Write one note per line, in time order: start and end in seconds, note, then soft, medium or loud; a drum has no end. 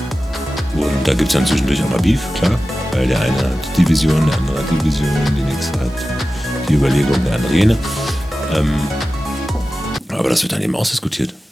0.11 1.97 C#3 medium
0.11 0.44 G#3 medium
0.11 1.97 G#3 medium
0.11 0.44 C#4 medium
0.11 0.44 E4 medium
0.11 1.97 E4 medium
0.11 0.44 C#5 medium
0.11 0.44 E5 medium
0.11 kick loud
0.11 closed hi-hat medium
0.11 ride medium
0.23 closed hi-hat soft
0.34 clap medium
0.34 open hi-hat loud
0.46 0.56 C#2 loud
0.46 0.56 G#3 medium
0.46 0.56 C#4 medium
0.46 0.56 E4 medium
0.46 0.56 C#5 medium
0.46 0.56 E5 medium
0.46 closed hi-hat soft
0.58 0.79 C#2 loud
0.58 0.76 G#3 medium
0.58 0.76 C#4 medium
0.58 0.76 E4 medium
0.58 0.76 C#5 medium
0.58 0.76 G#5 medium
0.58 kick loud
0.58 clap loud
0.58 closed hi-hat medium
0.58 ride medium
0.70 closed hi-hat soft
0.81 1.03 C#2 loud
0.81 1.02 G#3 loud
0.81 1.02 C#4 medium
0.81 1.02 E4 medium
0.81 1.02 C#5 medium
0.81 1.02 D#5 loud
0.81 open hi-hat loud
0.93 cross-stick medium
0.93 closed hi-hat soft
1.05 1.14 C#2 loud
1.05 1.15 G#3 medium
1.05 1.15 C#4 medium
1.05 1.15 E4 medium
1.05 1.15 C#5 medium
1.05 1.15 G#5 medium
1.05 kick loud
1.05 closed hi-hat medium
1.05 ride medium
1.17 1.38 C#2 loud
1.17 1.37 G#3 medium
1.17 1.37 C#4 medium
1.17 1.37 E4 medium
1.17 1.37 C#5 medium
1.17 1.37 G#5 medium
1.17 closed hi-hat soft
1.28 open hi-hat loud
1.40 1.61 C#2 medium
1.40 1.61 G#3 medium
1.40 1.61 C#4 medium
1.40 1.61 E4 medium
1.40 1.61 C#5 medium
1.40 1.61 F#5 loud
1.40 1.61 F#5 medium
1.40 closed hi-hat soft
1.52 kick loud
1.52 clap loud
1.52 closed hi-hat medium
1.52 ride medium
1.63 1.73 C#2 loud
1.63 1.73 G#3 medium
1.63 1.73 C#4 medium
1.63 1.73 E4 medium
1.63 1.74 C#5 medium
1.63 1.74 E5 medium
1.63 closed hi-hat soft
1.75 1.96 C#2 loud
1.75 1.95 G#3 medium
1.75 1.95 C#4 medium
1.75 1.95 E4 medium
1.75 1.95 C#5 medium
1.75 1.95 G#5 medium
1.75 open hi-hat medium
1.87 closed hi-hat soft
1.99 2.32 F#1 medium
1.99 3.84 F#3 medium
1.99 2.31 A3 medium
1.99 3.84 C#4 medium
1.99 2.31 C#4 medium
1.99 2.31 F#4 medium
1.99 3.84 A4 medium
1.99 2.31 C#5 medium
1.99 2.31 F#5 medium
1.99 kick loud
1.99 closed hi-hat medium
1.99 ride medium
2.10 closed hi-hat soft
2.22 open hi-hat loud
2.34 2.43 F#1 loud
2.34 2.44 A3 medium
2.34 2.44 C#4 medium
2.34 2.44 F#4 medium
2.34 2.44 C#5 medium
2.34 2.44 F#5 medium
2.34 closed hi-hat soft
2.45 2.63 C#4 medium
2.45 2.63 C#5 medium
2.45 2.63 A5 medium
2.45 kick loud
2.45 clap loud
2.45 closed hi-hat medium
2.45 ride medium
2.57 closed hi-hat soft
2.69 2.90 F#1 loud
2.69 2.90 A3 loud
2.69 2.90 C#4 medium
2.69 2.90 F#4 medium
2.69 2.90 C#5 medium
2.69 2.90 E5 loud
2.69 cross-stick medium
2.69 open hi-hat medium
2.81 cross-stick medium
2.81 closed hi-hat soft
2.92 3.02 F#1 loud
2.92 3.02 A3 medium
2.92 3.02 C#4 medium
2.92 3.02 F#4 medium
2.92 3.02 C#5 medium
2.92 3.03 A5 medium
2.92 kick loud
2.92 cross-stick medium
2.92 closed hi-hat medium
2.92 ride medium
3.04 3.25 F#1 loud
3.04 3.24 A3 medium
3.04 3.24 C#4 medium
3.04 3.24 F#4 medium
3.04 3.24 C#5 medium
3.04 3.24 A5 medium
3.04 closed hi-hat soft
3.16 clap medium
3.16 open hi-hat loud
3.28 3.49 F#1 medium
3.28 3.48 A3 medium
3.28 3.48 C#4 medium
3.28 3.48 F#4 medium
3.28 3.48 C#5 medium
3.28 3.48 G#5 medium
3.28 3.48 G#5 loud
3.28 closed hi-hat soft
3.39 kick loud
3.39 clap loud
3.39 closed hi-hat medium
3.39 ride medium
3.51 3.60 F#2 loud
3.51 3.61 A3 medium
3.51 3.61 C#4 medium
3.51 3.61 F#4 medium
3.51 3.61 C#5 medium
3.51 3.61 F#5 medium
3.51 closed hi-hat soft
3.63 3.84 F#1 loud
3.63 3.83 A3 medium
3.63 3.83 C#4 medium
3.63 3.83 F#4 medium
3.63 3.83 C#5 medium
3.63 3.83 A5 medium
3.63 open hi-hat loud
3.75 closed hi-hat soft
3.86 5.72 E3 medium
3.86 4.19 G#3 medium
3.86 7.57 B3 medium
3.86 4.19 B3 medium
3.86 4.19 E4 medium
3.86 5.72 G#4 medium
3.86 4.19 B4 medium
3.86 4.19 E5 medium
3.86 kick loud
3.86 closed hi-hat medium
3.86 ride medium
3.98 closed hi-hat soft
4.09 4.19 C#6 medium
4.09 clap medium
4.09 open hi-hat loud
4.21 4.31 E1 loud
4.21 4.31 G#3 medium
4.21 4.31 B3 medium
4.21 4.31 E4 medium
4.21 4.31 B4 medium
4.21 4.31 E5 medium
4.21 4.54 C#6 medium
4.21 closed hi-hat soft
4.33 4.51 G#5 medium
4.33 kick loud
4.33 clap loud
4.33 closed hi-hat medium
4.33 ride medium
4.45 closed hi-hat soft
4.57 4.78 E1 loud
4.57 4.77 G#3 loud
4.57 4.77 B3 medium
4.57 4.77 E4 medium
4.57 4.77 B4 medium
4.57 4.77 C#5 loud
4.57 4.64 E6 medium
4.57 cross-stick medium
4.57 open hi-hat loud
4.68 4.76 E6 medium
4.68 cross-stick medium
4.68 closed hi-hat soft
4.80 4.89 E1 loud
4.80 4.90 G#3 medium
4.80 4.90 B3 medium
4.80 4.90 E4 medium
4.80 4.90 G#5 medium
4.80 4.90 G#5 loud
4.80 kick loud
4.80 closed hi-hat medium
4.80 ride medium
4.92 5.13 E1 loud
4.92 5.12 G#3 medium
4.92 5.12 B3 medium
4.92 5.12 E4 medium
4.92 5.12 B4 medium
4.92 5.12 G#5 medium
4.92 closed hi-hat soft
5.03 5.11 G#6 medium
5.03 open hi-hat loud
5.15 5.36 E1 medium
5.15 5.36 G#3 medium
5.15 5.36 B3 medium
5.15 5.36 E4 medium
5.15 5.36 B4 medium
5.15 5.36 F#5 medium
5.15 5.36 F#5 loud
5.15 5.23 G#6 medium
5.15 closed hi-hat soft
5.27 kick loud
5.27 clap loud
5.27 closed hi-hat medium
5.27 ride medium
5.39 5.48 E2 loud
5.39 5.49 G#3 medium
5.39 5.49 B3 medium
5.39 5.49 E4 medium
5.39 5.49 B4 medium
5.39 5.49 E5 medium
5.39 closed hi-hat soft
5.50 5.71 E2 loud
5.50 5.70 G#3 medium
5.50 5.70 B3 medium
5.50 5.70 E4 medium
5.50 5.70 B4 medium
5.50 5.70 G#5 medium
5.50 open hi-hat medium
5.62 closed hi-hat soft
5.74 6.07 B1 medium
5.74 7.59 F#3 medium
5.74 6.06 F#3 medium
5.74 6.06 B3 medium
5.74 7.59 D#4 medium
5.74 6.06 D#4 medium
5.74 6.06 B4 medium
5.74 6.06 D#5 medium
5.74 kick loud
5.74 closed hi-hat medium
5.74 ride medium
5.85 closed hi-hat soft
5.97 6.07 G#6 medium
5.97 open hi-hat loud
6.09 6.18 B1 loud
6.09 6.19 F#3 medium
6.09 6.19 B3 medium
6.09 6.19 D#4 medium
6.09 6.19 B4 medium
6.09 6.19 D#5 medium
6.09 6.16 G#6 medium
6.09 closed hi-hat soft
6.20 6.38 B3 medium
6.20 6.39 B4 medium
6.20 6.39 G#5 medium
6.20 6.28 G#6 medium
6.20 kick loud
6.20 clap loud
6.20 closed hi-hat medium
6.20 ride medium
6.32 closed hi-hat soft
6.44 6.65 B1 medium
6.44 6.65 F#3 loud
6.44 6.65 B3 medium
6.44 6.65 D#4 medium
6.44 6.65 B4 medium
6.44 6.65 C#5 loud
6.44 6.91 G#6 loud
6.44 open hi-hat medium
6.56 cross-stick medium
6.56 closed hi-hat soft
6.67 6.77 B1 loud
6.67 6.77 G#5 loud
6.67 kick loud
6.67 cross-stick medium
6.67 closed hi-hat medium
6.67 ride medium
6.79 7.00 B1 loud
6.79 6.99 F#3 medium
6.79 6.99 B3 medium
6.79 6.99 D#4 medium
6.79 6.99 B4 medium
6.79 6.99 G#5 medium
6.79 closed hi-hat soft
6.91 clap medium
6.91 open hi-hat loud
7.03 7.24 B1 medium
7.03 7.23 F#3 medium
7.03 7.23 B3 medium
7.03 7.23 D#4 medium
7.03 7.23 B4 medium
7.03 7.23 F#5 medium
7.03 7.23 F#5 loud
7.03 closed hi-hat soft
7.14 kick loud
7.14 clap loud
7.14 closed hi-hat medium
7.14 ride medium
7.26 7.35 B1 loud
7.26 7.36 F#3 medium
7.26 7.36 B3 medium
7.26 7.36 D#4 medium
7.26 7.36 B4 medium
7.26 7.36 D#5 medium
7.26 closed hi-hat soft
7.38 7.59 B1 loud
7.38 7.58 F#3 medium
7.38 7.58 B3 medium
7.38 7.58 D#4 medium
7.38 7.58 B4 medium
7.38 7.58 G#5 medium
7.38 open hi-hat medium
7.49 closed hi-hat soft
7.61 7.94 C#2 loud
7.61 9.47 C#3 medium
7.61 9.47 G#3 medium
7.61 7.94 C#4 medium
7.61 7.94 E4 medium
7.61 9.47 E4 medium
7.61 7.94 C#5 medium
7.61 7.94 E5 medium
7.61 kick loud
7.61 closed hi-hat loud
7.61 ride medium
7.73 closed hi-hat soft
7.84 7.94 C#6 medium
7.84 clap medium
7.84 open hi-hat loud
7.96 8.06 C#2 medium
7.96 8.06 G#3 medium
7.96 8.06 C#4 medium
7.96 8.06 E4 medium
7.96 8.06 C#5 medium
7.96 8.06 E5 medium
7.96 8.29 C#6 medium
7.96 closed hi-hat soft
8.08 8.29 C#2 medium
8.08 8.26 G#3 medium
8.08 8.26 C#4 medium
8.08 8.26 E4 medium
8.08 8.26 C#5 medium
8.08 8.26 G#5 medium
8.08 kick loud
8.08 clap loud
8.08 closed hi-hat loud
8.08 ride medium
8.20 closed hi-hat soft
8.31 8.53 C#2 loud
8.31 8.52 G#3 loud
8.31 8.52 C#4 medium
8.31 8.52 E4 medium
8.31 8.52 C#5 medium
8.31 8.52 D#5 loud
8.31 8.39 E6 medium
8.31 cross-stick medium
8.31 open hi-hat medium
8.43 8.51 E6 medium
8.43 cross-stick medium
8.43 closed hi-hat soft
8.55 8.64 C#2 loud
8.55 8.65 G#3 medium
8.55 8.65 G#5 medium
8.55 kick loud
8.55 closed hi-hat loud
8.55 ride medium
8.67 8.88 C#2 loud
8.67 8.87 G#3 medium
8.67 8.87 C#4 medium
8.67 8.87 E4 medium
8.67 8.87 C#5 medium
8.67 8.87 G#5 medium
8.67 closed hi-hat soft
8.78 open hi-hat loud
8.90 9.11 C#2 medium
8.90 9.11 G#3 medium
8.90 9.11 C#4 medium
8.90 9.11 E4 medium
8.90 9.11 C#5 medium
8.90 9.11 F#5 loud
8.90 closed hi-hat soft
9.02 kick loud
9.02 clap loud
9.02 closed hi-hat loud
9.02 ride medium
9.13 9.23 C#2 loud
9.13 9.24 G#3 medium
9.13 9.24 C#4 medium
9.13 9.24 E4 medium
9.13 9.24 C#5 medium
9.13 9.24 E5 medium
9.13 9.21 C#6 medium
9.13 closed hi-hat soft
9.25 9.46 C#2 loud
9.25 9.45 G#3 medium
9.25 9.45 C#4 medium
9.25 9.45 E4 medium
9.25 9.45 C#5 medium
9.25 9.45 G#5 medium
9.25 9.33 C#6 medium
9.25 open hi-hat medium
9.37 closed hi-hat soft
9.49 9.82 F#1 loud
9.49 9.98 F#3 medium
9.49 9.81 A3 medium
9.49 9.98 C#4 medium
9.49 9.81 C#4 medium
9.49 9.81 F#4 medium
9.49 9.98 A4 medium
9.49 9.81 F#5 medium
9.49 9.68 B5 medium
9.49 kick loud
9.49 closed hi-hat loud
9.49 ride medium
9.60 closed hi-hat soft
9.72 9.92 C#6 loud
9.72 open hi-hat loud
9.84 9.93 F#1 medium
9.84 9.94 A3 medium
9.84 9.94 C#4 medium
9.84 9.94 F#4 medium
9.84 9.94 C#5 medium
9.84 9.94 F#5 medium
9.84 closed hi-hat soft
9.95 clap loud